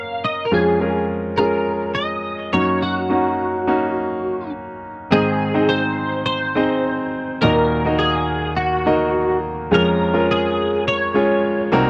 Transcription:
Already playing: F#2 C#3 A#3 C#4 F#4 A#4 F5
0.24 D#5
0.45 A#4
0.51 F2 F3 G#3 C#4 F4 G#4
0.80 G#3 C#4 F4 A#4
1.38 G#3 C#4 F4 G#4 A#4
1.95 D#5
2.53 F#2 F#3 A#3 C#4 D#4 F#4 C#5
2.82 F#4
3.10 A#3 C#4 D#4 F#4
3.67 A#3 C#4 D#4 F#4
5.11 G#2 D#3 C4 D#4 G#4 C5 D#5
5.54 C4 D#4 G#4 C5 D#5
5.69 C5
6.26 C5
6.55 C4 D#4 G#4 C5 D#5
7.42 D#2 A#2 A#3 D#4 F#4 A#4 D#5
7.85 A#3 D#4 F#4 A#4 D#5
7.99 G#4
8.57 F#4
8.86 A#3 D#4 F#4 A#4 D#5
9.71 F2 F3 G#3 C#4 F4 G#4 A#4 C#5
10.13 G#3 C#4 F4 G#4 A#4
10.31 G#4
10.88 C#5
11.14 G#3 C#4 F4 G#4 C#5
11.72 C2 C3 A#3 C4 D#4 F#4 A#4

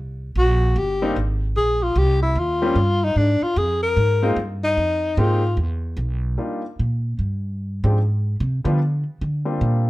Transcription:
Already playing: C2
0.35 A#1 F#4
0.76 G1 G4
1.02 G3 A#3 C4 D4 D#4
1.16 G#1
1.56 A#1 G#4
1.83 F4
1.95 C2 G4
2.22 E4
2.35 D#2 F4
2.62 G3 A#3 C4 C#4 F4
2.75 G2
3.04 D#4
3.16 G#2 D4
3.42 F4, muted upright bass stroke
3.56 F2 G#4
3.83 A#4
3.96 G#2
4.22 G#3 A#3 C4 D#4 F4
4.36 G2
4.64 D#4
4.77 F2
5.17 G#2 G#3 A#3 C4 D#4 F4 G4
5.57 E2
5.97 B1
6.38 G3 A#3 D4 D#4 F4
6.79 A#2
7.19 G2
7.84 G#2 F3 G#3 C4 D4 G4
8.40 C3
8.64 D3 F3 G3 B3 D4 F4
9.21 D3
9.45 G3 A#3 C4 D4 F4
9.61 A#2

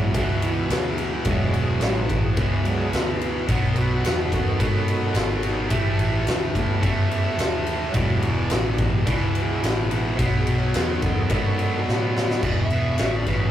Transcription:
Already playing: A1 E2 B2 E3 F#3 G#3 D4
0.03 E4
0.13 C#2 E2 B2 E3 F#4, kick, ride
0.42 E4, ride
0.70 D2, snare, ride
0.98 ride
1.25 E1 E2 B2 E3 F#3 G#3 D4 C#5, kick, ride
1.44 B4
1.54 E1, ride
1.63 G#4
1.78 A1 C5, ride
1.82 C#5, snare
2.02 B4
2.09 A1, kick, ride
2.17 G#4
2.32 C5
2.37 C#2 E2 B2 E3 C#5, kick, ride
2.56 B4
2.63 F#3 G#3 D4, ride
2.73 G#4
2.93 D2 B4, snare, ride
3.21 ride
3.48 B1 B2 F#3 B3, kick, ride
3.74 B1 A#4, ride
3.78 F#4 B4
4.03 E2 F#4 B4, snare, ride
4.32 E2 D#3 C#4 F#4 A4 B4, kick, ride
4.58 G#2 B2 F#3 B3 F#4 A4, kick, ride
4.88 F#4 A4, ride
5.14 G#1 F#4, snare, ride
5.18 A4
5.43 D#4 G4, ride
5.69 A1 A2 E3 A3, kick, ride
5.73 E4 G4
5.98 A1 E4 G4, ride
6.25 D2 F#4, snare, ride
6.30 G4
6.55 D2 A3 B3 C#4, kick, ride
6.80 F#2 A2 E3 A3, kick, ride
7.11 ride
7.38 D#2, snare, ride
7.66 ride
7.90 E2 F#3 G#3 C#5
7.94 E1 B2 E3 D4 D5, kick, ride
8.13 G4
8.22 E1, ride
8.32 D5
8.50 A1 B4, snare, ride
8.68 D5
8.78 A1, kick, ride
8.87 G4
9.04 C#2 E2 B2 D5, kick, ride
9.09 E3
9.23 B4
9.35 ride
9.42 E4 G#4
9.63 A1, snare, ride
9.91 ride
10.14 B2 C5
10.19 B1 F#3 B3 C#5, kick, ride
10.38 G#4
10.47 B1, ride
10.53 C5
10.58 C#5
10.74 E2 G#4, snare, ride
10.89 C5
10.94 C#5
11.02 E2 D#3 C#4 A4, kick, ride
11.13 G#4
11.30 G#2 B2 F#3 B3 D4 F#4, kick, ride
11.59 ride
11.88 A2, snare
12.17 snare
12.30 snare
12.40 E1 E2 B2 D4 F#4 G#4, kick, crash
12.44 D5
12.58 E5
12.70 E1 E2 B2, ride
12.84 D4 F#4 B4
12.98 A1 E2 C#3, snare, ride
13.15 D5
13.26 A1 E2 C#3 B4, kick, snare, ride

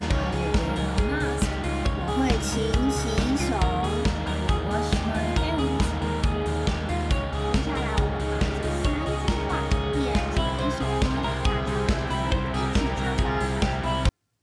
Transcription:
Already playing: A#3 D#4 F4
0.00 snare
0.09 C#2 C#3 G#3 C#4 D#4 C#5, kick, crash
0.32 C#2 G#4, open hi-hat
0.54 C#2 A#4, kick, snare, closed hi-hat
0.64 G#3 C#4 D#4
0.75 C#2 C#3 G#3 C#4 D#4 A#4, open hi-hat
0.98 C#2 G#4, kick, closed hi-hat
1.20 C#2 C#3 G#3 C#4 D#4, open hi-hat
1.42 C#2 C#3 G#3 C#4 D#4 G4, kick, snare, closed hi-hat
1.63 C#2 C#3 G#3 C#4 D#4 F4, open hi-hat
1.85 C#2 C#3 G#3 C#4 D#4 C#5, kick, closed hi-hat
2.08 C#2 G#4, open hi-hat
2.30 C#2 A#4, kick, snare, closed hi-hat
2.40 G#3 C#4 D#4
2.51 C#2 C#3 G#3 C#4 D#4 A#4, open hi-hat
2.73 G#4, kick, closed hi-hat
2.95 C#2 C#3 G#3 C#4 D#4, open hi-hat
3.17 C#2 C#3 G#3 C#4 D#4 G4, kick, snare, closed hi-hat
3.39 C#2 C#3 G#3 C#4 D#4 F4, open hi-hat
3.60 D#2 D#3 G#3 A#3 D#4 A#4, kick, closed hi-hat
3.83 D#2 G#4, open hi-hat
4.05 D#2 A#4, kick, snare, closed hi-hat
4.15 G#3 A#3 D#4
4.26 D#2 D#3 G#3 A#3 D#4 A#4, open hi-hat
4.49 D#2 G#4, kick, closed hi-hat
4.69 D#2 D#3 G#3 A#3 D#4, open hi-hat
4.91 D#2 D#3 G#3 A#3 D#4 G4, kick, snare, closed hi-hat
5.13 D#2 D#3 G#3 A#3 D#4 F4, open hi-hat
5.35 D#2 D#3 G#3 A#3 D#4 A#4, kick, closed hi-hat
5.58 D#2 G#4, open hi-hat
5.80 D#2 A#4, kick, snare, closed hi-hat
5.90 G#3 A#3 D#4
6.01 D#2 D#3 G#3 A#3 D#4 A#4, open hi-hat
6.23 D#2 G#4, kick, closed hi-hat
6.44 D#2 D#3 G#3 A#3 D#4, open hi-hat
6.66 D#2 D#3 G#3 A#3 D#4 G4, kick, snare, closed hi-hat
6.88 D#2 D#3 G#3 A#3 D#4 F4, open hi-hat
7.10 C#2 C#3 G#3 C#4 D#4 G#4 C#5 D#5 C#6, kick, closed hi-hat
7.32 C#2 G#4, open hi-hat
7.54 C#2 A#4, kick, snare, closed hi-hat
7.64 G#3 C#4 D#4
7.74 C#2 C#3 G#3 C#4 D#4 A#4, open hi-hat
7.97 C#2 G#4, kick, closed hi-hat
8.18 C#2 C#3 G#3 C#4 D#4, open hi-hat
8.39 C#2 C#3 G#3 C#4 D#4 G4, kick, snare, closed hi-hat
8.61 C#2 C#3 G#3 C#4 D#4 F4, open hi-hat
8.84 C#2 C#3 G#3 C#4 D#4 C#5, kick, closed hi-hat
9.06 C#2 G#4, open hi-hat
9.28 A#4, kick, snare, closed hi-hat
9.38 G#3 C#4 D#4
9.49 C#2 C#3 G#3 C#4 D#4 A#4, open hi-hat
9.71 C#2 G#4, kick, closed hi-hat
9.92 C#2 C#3 G#3 C#4 D#4, open hi-hat
10.14 C#2 C#3 G#3 C#4 D#4 F4, kick, snare, closed hi-hat
10.35 C2 C3 G3 C4 E4 E5 G5 C6, kick, open hi-hat
10.57 C3 G3 C4 E4 C5, closed hi-hat
10.80 C2 G#4, open hi-hat
11.02 C2 A#4, kick, snare, closed hi-hat
11.12 G3 C4 E4
11.22 C2 C3 G3 C4 E4 A#4, open hi-hat
11.45 C2 G#4, kick, closed hi-hat
11.65 C2 C3 G3 C4 E4, open hi-hat
11.88 C2 C3 G3 C4 E4 G4, kick, snare, closed hi-hat
12.10 C2 C3 G3 C4 E4 A#5, open hi-hat
12.32 C2 C3 G3 C4 E4 C5, kick, closed hi-hat
12.54 C2 G#4, open hi-hat
12.75 C2 A#4, kick, snare, closed hi-hat
12.85 G3 C4 E4
12.96 C2 C3 G3 C4 E4 A#4, open hi-hat
13.18 C2 G#4, kick, closed hi-hat
13.40 C2 C3 G3 C4 E4, open hi-hat
13.62 C2 C3 G3 C4 E4 G4, kick, snare, closed hi-hat
13.82 C2 C3 G3 C4 E4, open hi-hat
14.04 G#1 G#2 D#3 G#3 C4 G#4 C5 D#5 C6, kick, crash

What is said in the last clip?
I will wear my mask。我会勤洗手。I will wash my hands。接下来，我们把这三句话变成一首歌，大家跟着我们一起唱吧。